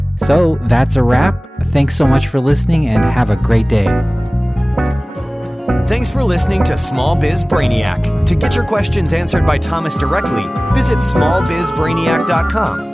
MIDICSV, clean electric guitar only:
0, 0, Header, 1, 3, 480
1, 0, Start_track
1, 0, Key_signature, 2, "minor"
1, 0, Tempo, 911854
1, 1792, Time_signature, 4, 2, 24, 8
1, 6578, End_track
2, 0, Start_track
2, 0, Title_t, "Clean electric guitar"
2, 0, Program_c, 0, 27
2, 113, Note_on_c, 0, 57, 61
2, 118, Note_on_c, 0, 61, 69
2, 121, Note_on_c, 0, 66, 77
2, 182, Note_off_c, 0, 57, 0
2, 185, Note_off_c, 0, 61, 0
2, 187, Note_off_c, 0, 66, 0
2, 592, Note_on_c, 0, 57, 85
2, 597, Note_on_c, 0, 61, 86
2, 601, Note_on_c, 0, 66, 96
2, 662, Note_off_c, 0, 57, 0
2, 665, Note_off_c, 0, 61, 0
2, 667, Note_off_c, 0, 66, 0
2, 1073, Note_on_c, 0, 59, 67
2, 1079, Note_on_c, 0, 64, 78
2, 1081, Note_on_c, 0, 67, 78
2, 1142, Note_off_c, 0, 59, 0
2, 1146, Note_off_c, 0, 64, 0
2, 1147, Note_off_c, 0, 67, 0
2, 1553, Note_on_c, 0, 59, 82
2, 1557, Note_on_c, 0, 64, 83
2, 1562, Note_on_c, 0, 67, 89
2, 1623, Note_off_c, 0, 59, 0
2, 1625, Note_off_c, 0, 64, 0
2, 1627, Note_off_c, 0, 67, 0
2, 2031, Note_on_c, 0, 59, 70
2, 2035, Note_on_c, 0, 62, 67
2, 2038, Note_on_c, 0, 66, 85
2, 2102, Note_off_c, 0, 59, 0
2, 2104, Note_off_c, 0, 62, 0
2, 2105, Note_off_c, 0, 66, 0
2, 2513, Note_on_c, 0, 59, 75
2, 2516, Note_on_c, 0, 62, 77
2, 2520, Note_on_c, 0, 66, 85
2, 2583, Note_off_c, 0, 59, 0
2, 2584, Note_off_c, 0, 62, 0
2, 2586, Note_off_c, 0, 66, 0
2, 2990, Note_on_c, 0, 59, 77
2, 2996, Note_on_c, 0, 62, 65
2, 2999, Note_on_c, 0, 66, 81
2, 3062, Note_off_c, 0, 59, 0
2, 3064, Note_off_c, 0, 62, 0
2, 3066, Note_off_c, 0, 66, 0
2, 3474, Note_on_c, 0, 59, 71
2, 3478, Note_on_c, 0, 62, 70
2, 3482, Note_on_c, 0, 66, 67
2, 3544, Note_off_c, 0, 59, 0
2, 3545, Note_off_c, 0, 62, 0
2, 3547, Note_off_c, 0, 66, 0
2, 3956, Note_on_c, 0, 57, 59
2, 3959, Note_on_c, 0, 61, 67
2, 3964, Note_on_c, 0, 66, 71
2, 4024, Note_off_c, 0, 57, 0
2, 4026, Note_off_c, 0, 61, 0
2, 4028, Note_off_c, 0, 66, 0
2, 4434, Note_on_c, 0, 57, 84
2, 4439, Note_on_c, 0, 61, 80
2, 4443, Note_on_c, 0, 66, 81
2, 4504, Note_off_c, 0, 57, 0
2, 4506, Note_off_c, 0, 61, 0
2, 4508, Note_off_c, 0, 66, 0
2, 4912, Note_on_c, 0, 59, 79
2, 4920, Note_on_c, 0, 64, 88
2, 4922, Note_on_c, 0, 67, 84
2, 4982, Note_off_c, 0, 59, 0
2, 4986, Note_off_c, 0, 64, 0
2, 4987, Note_off_c, 0, 67, 0
2, 5390, Note_on_c, 0, 59, 70
2, 5394, Note_on_c, 0, 64, 74
2, 5398, Note_on_c, 0, 67, 79
2, 5461, Note_off_c, 0, 59, 0
2, 5463, Note_off_c, 0, 64, 0
2, 5465, Note_off_c, 0, 67, 0
2, 5870, Note_on_c, 0, 59, 77
2, 5875, Note_on_c, 0, 62, 83
2, 5879, Note_on_c, 0, 66, 87
2, 5941, Note_off_c, 0, 59, 0
2, 5943, Note_off_c, 0, 62, 0
2, 5945, Note_off_c, 0, 66, 0
2, 6350, Note_on_c, 0, 59, 79
2, 6355, Note_on_c, 0, 62, 86
2, 6359, Note_on_c, 0, 66, 84
2, 6421, Note_off_c, 0, 59, 0
2, 6423, Note_off_c, 0, 62, 0
2, 6425, Note_off_c, 0, 66, 0
2, 6578, End_track
3, 0, Start_track
3, 0, Title_t, "Muted clean electric guitar strokes"
3, 1438, Note_on_c, 9, 29, 41
3, 1491, Note_off_c, 9, 29, 0
3, 5276, Note_on_c, 9, 29, 42
3, 5329, Note_off_c, 9, 29, 0
3, 6578, End_track
0, 0, End_of_file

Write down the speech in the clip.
So that's a wrap. Thanks so much for listening and have a great day. Thanks for listening to Small Biz Brainiac. To get your questions answered by Thomas directly, visit smallbizbrainiac.com.